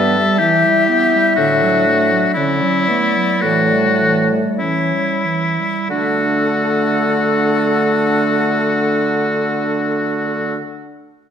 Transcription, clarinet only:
Already playing: B3
0.17 G3
0.40 E3
0.65 G3
0.89 B3
1.15 G3
1.39 D3
1.62 F#3
1.86 A3
2.12 F#3
2.37 D3
2.62 F#3
2.90 A3
3.16 F#3
3.44 E3
3.73 G3
4.02 E3
4.32 G3
4.62 E3
4.94 G3
5.26 E3
5.60 G3
5.91 D4

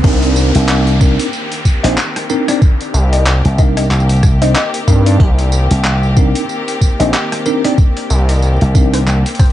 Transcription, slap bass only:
0.55 C2
1.84 A#1
3.45 C2
3.91 C2
5.71 C2
7.00 A#1
8.61 C2
9.07 C2

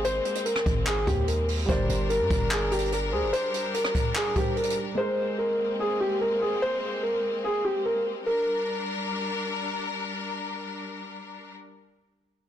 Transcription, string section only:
Already playing: G#3 A#3 C4
1.69 G3 D4 A#4
4.98 G#3 A#3 C4
8.26 G3 D4 A#4

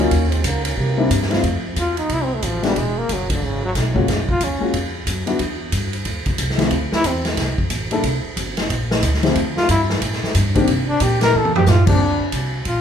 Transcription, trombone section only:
Already playing: D#3 F#3 A#3 C#4
0.30 C#3 F3 G#3 C4
0.44 C#3 D#3 F#3 A#3
0.64 D#3 F#3 A#3 C#4
0.77 C3 E3 G3 A#3

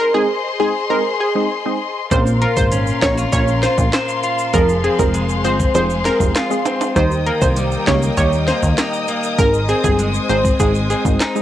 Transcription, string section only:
Already playing: G#4 C5 D#5 C6
2.11 A#4 F5 C6
4.54 G#4 C5
6.96 A#4 D#5 G5 D#6
9.39 C5 G#5

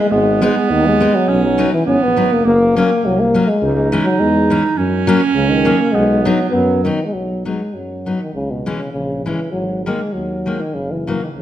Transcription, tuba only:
0.11 G#1
0.70 D#2
1.28 B1
1.86 G#1
2.03 A#1
2.18 G#1
2.32 F#1
2.45 F#1
3.04 C2
3.62 C#2
4.20 E2
4.77 F#2
5.35 C#2
5.93 B1
6.53 F#2
7.14 B1
7.74 F#2
8.35 C#2
8.94 A#1
9.53 G#1
10.14 D#2
10.74 F#1
11.35 A#1

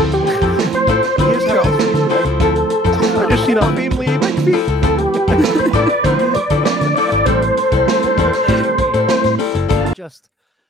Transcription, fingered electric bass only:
Already playing: D2
0.42 F2
0.72 muted fingered electric bass stroke
0.87 A2
1.18 D3
1.49 muted fingered electric bass stroke
1.64 D3
1.94 D3
2.25 C#2
2.40 D2
2.85 F2
3.17 muted fingered electric bass stroke
3.30 A2
3.61 D3
3.91 muted fingered electric bass stroke
4.06 D3
4.37 D3
4.67 C#2
4.83 D2
5.28 F2
5.59 muted fingered electric bass stroke
5.74 A2
6.04 D3
6.36 muted fingered electric bass stroke
6.50 D3
6.81 D3
7.12 G#1
7.26 A1
7.72 C2
8.04 muted fingered electric bass stroke
8.18 E2
8.49 A2
8.78 muted fingered electric bass stroke
8.94 A2
9.24 A2
9.55 F#1
9.71 G1

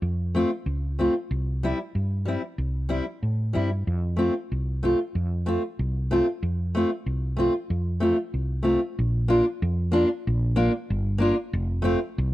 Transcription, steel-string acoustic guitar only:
0.35 A3 C4 F4
0.99 A3 C4 F4
1.63 G3 C4 E4
2.25 G3 C4 E4
2.89 G3 C4 E4
3.53 G3 C4 E4
4.17 A3 C4 F4
4.83 A3 C4 F4
5.46 A3 C4 F4
6.11 A3 C4 F4
6.75 A3 C4 F4
7.37 A3 C4 F4
8.00 A3 C4 F4
8.63 A3 C4 F4
9.28 A#3 D4 F4
9.92 A#3 D4 F4
10.56 A#3 D4 F4
11.18 A#3 D4 F4
11.82 A3 C4 F4

